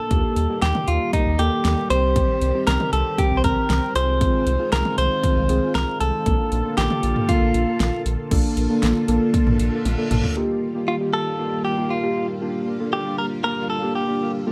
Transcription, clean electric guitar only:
0, 0, Header, 1, 2, 480
1, 0, Start_track
1, 0, Tempo, 512821
1, 102, Time_signature, 4, 2, 24, 8
1, 13588, End_track
2, 0, Start_track
2, 0, Title_t, "Clean electric guitar"
2, 0, Program_c, 0, 27
2, 0, Note_on_c, 0, 69, 98
2, 579, Note_off_c, 0, 69, 0
2, 583, Note_on_c, 0, 67, 95
2, 822, Note_on_c, 0, 65, 86
2, 830, Note_off_c, 0, 67, 0
2, 1058, Note_off_c, 0, 65, 0
2, 1062, Note_on_c, 0, 63, 95
2, 1302, Note_on_c, 0, 67, 94
2, 1309, Note_off_c, 0, 63, 0
2, 1778, Note_off_c, 0, 67, 0
2, 1782, Note_on_c, 0, 72, 103
2, 2464, Note_off_c, 0, 72, 0
2, 2502, Note_on_c, 0, 70, 95
2, 2739, Note_off_c, 0, 70, 0
2, 2742, Note_on_c, 0, 69, 93
2, 2983, Note_on_c, 0, 67, 94
2, 2989, Note_off_c, 0, 69, 0
2, 3157, Note_on_c, 0, 72, 76
2, 3162, Note_off_c, 0, 67, 0
2, 3219, Note_off_c, 0, 72, 0
2, 3223, Note_on_c, 0, 70, 97
2, 3700, Note_off_c, 0, 70, 0
2, 3703, Note_on_c, 0, 72, 103
2, 4419, Note_off_c, 0, 72, 0
2, 4423, Note_on_c, 0, 70, 94
2, 4645, Note_off_c, 0, 70, 0
2, 4662, Note_on_c, 0, 72, 96
2, 5379, Note_off_c, 0, 72, 0
2, 5382, Note_on_c, 0, 70, 93
2, 5605, Note_off_c, 0, 70, 0
2, 5621, Note_on_c, 0, 69, 94
2, 6338, Note_off_c, 0, 69, 0
2, 6342, Note_on_c, 0, 67, 84
2, 6822, Note_on_c, 0, 65, 84
2, 6836, Note_off_c, 0, 67, 0
2, 7504, Note_off_c, 0, 65, 0
2, 10183, Note_on_c, 0, 65, 94
2, 10248, Note_off_c, 0, 65, 0
2, 10423, Note_on_c, 0, 69, 115
2, 10898, Note_off_c, 0, 69, 0
2, 10901, Note_on_c, 0, 67, 91
2, 11142, Note_on_c, 0, 65, 77
2, 11149, Note_off_c, 0, 67, 0
2, 11477, Note_off_c, 0, 65, 0
2, 12101, Note_on_c, 0, 67, 96
2, 12337, Note_off_c, 0, 67, 0
2, 12340, Note_on_c, 0, 70, 104
2, 12405, Note_off_c, 0, 70, 0
2, 12581, Note_on_c, 0, 70, 116
2, 12816, Note_off_c, 0, 70, 0
2, 12820, Note_on_c, 0, 69, 100
2, 13057, Note_off_c, 0, 69, 0
2, 13060, Note_on_c, 0, 67, 82
2, 13396, Note_off_c, 0, 67, 0
2, 13588, End_track
0, 0, End_of_file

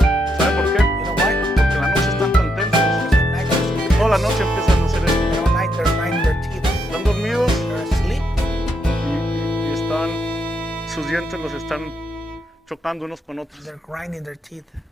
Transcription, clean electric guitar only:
0, 0, Header, 1, 2, 480
1, 0, Start_track
1, 0, Key_signature, 0, "minor"
1, 0, Tempo, 388853
1, 973, Time_signature, 4, 2, 24, 8
1, 7214, Tempo, 407886
1, 9134, Tempo, 456621
1, 10574, Tempo, 487409
1, 14916, End_track
2, 0, Start_track
2, 0, Title_t, "Clean electric guitar"
2, 0, Program_c, 0, 27
2, 44, Note_on_c, 0, 79, 97
2, 499, Note_off_c, 0, 79, 0
2, 514, Note_on_c, 0, 79, 101
2, 951, Note_off_c, 0, 79, 0
2, 990, Note_on_c, 0, 83, 106
2, 1428, Note_off_c, 0, 83, 0
2, 1478, Note_on_c, 0, 81, 107
2, 1912, Note_off_c, 0, 81, 0
2, 1944, Note_on_c, 0, 79, 106
2, 2240, Note_off_c, 0, 79, 0
2, 2255, Note_on_c, 0, 79, 103
2, 2695, Note_off_c, 0, 79, 0
2, 2898, Note_on_c, 0, 76, 97
2, 3201, Note_off_c, 0, 76, 0
2, 3206, Note_on_c, 0, 74, 89
2, 3268, Note_off_c, 0, 74, 0
2, 3370, Note_on_c, 0, 79, 102
2, 3851, Note_off_c, 0, 79, 0
2, 3856, Note_on_c, 0, 81, 93
2, 6203, Note_off_c, 0, 81, 0
2, 6260, Note_on_c, 0, 74, 99
2, 6740, Note_on_c, 0, 72, 77
2, 6749, Note_off_c, 0, 74, 0
2, 7225, Note_on_c, 0, 76, 94
2, 7231, Note_off_c, 0, 72, 0
2, 7526, Note_off_c, 0, 76, 0
2, 7534, Note_on_c, 0, 81, 93
2, 9218, Note_off_c, 0, 81, 0
2, 9218, Note_on_c, 0, 79, 93
2, 10041, Note_off_c, 0, 79, 0
2, 14916, End_track
0, 0, End_of_file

